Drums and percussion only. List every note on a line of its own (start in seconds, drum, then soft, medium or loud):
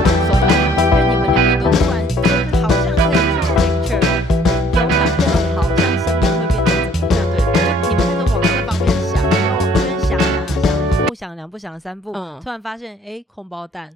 0.05 kick loud
0.05 snare loud
0.05 closed hi-hat medium
0.33 kick loud
0.33 closed hi-hat medium
0.49 snare loud
0.49 closed hi-hat medium
0.78 closed hi-hat medium
0.92 kick medium
1.74 snare loud
1.80 kick loud
1.80 snare loud
1.80 closed hi-hat medium
2.09 closed hi-hat medium
2.25 snare loud
2.25 closed hi-hat medium
2.53 kick medium
2.53 closed hi-hat medium
2.69 kick medium
2.69 snare medium
2.69 closed hi-hat medium
2.97 kick loud
2.97 closed hi-hat medium
3.14 snare loud
3.14 closed hi-hat medium
3.42 snare soft
3.42 closed hi-hat medium
3.58 kick loud
3.58 snare loud
3.58 closed hi-hat medium
3.86 closed hi-hat medium
4.02 snare loud
4.02 closed hi-hat medium
4.30 kick medium
4.30 closed hi-hat medium
4.45 kick medium
4.45 snare loud
4.45 closed hi-hat medium
4.73 kick medium
4.73 closed hi-hat medium
4.91 snare soft
5.05 snare medium
5.19 snare medium
5.27 snare medium
5.34 kick medium
5.34 snare loud
5.34 closed hi-hat medium
5.62 kick medium
5.62 closed hi-hat medium
5.77 snare loud
5.77 closed hi-hat medium
6.07 closed hi-hat medium
6.22 kick medium
6.22 snare medium
6.22 closed hi-hat medium
6.50 kick medium
6.50 closed hi-hat medium
6.66 snare medium
6.66 closed hi-hat medium
6.94 closed hi-hat medium
7.10 kick medium
7.10 snare loud
7.10 closed hi-hat medium
7.38 kick medium
7.38 closed hi-hat medium
7.54 snare loud
7.54 closed hi-hat medium
7.83 closed hi-hat medium
7.98 kick medium
7.98 snare medium
7.98 closed hi-hat medium
8.27 kick medium
8.27 closed hi-hat medium
8.44 snare medium
8.44 closed hi-hat medium
8.71 snare soft
8.71 closed hi-hat medium
8.87 kick medium
8.87 snare loud
8.87 closed hi-hat medium
9.15 kick medium
9.15 closed hi-hat medium
9.31 snare loud
9.31 closed hi-hat medium
9.60 closed hi-hat medium
9.75 kick medium
9.75 snare loud
9.75 closed hi-hat medium
10.03 kick medium
10.03 closed hi-hat medium
10.20 snare medium
10.20 closed hi-hat medium
10.48 snare soft
10.48 closed hi-hat medium
10.64 kick loud
10.64 snare loud
10.64 closed hi-hat medium
10.92 kick medium
10.92 closed hi-hat medium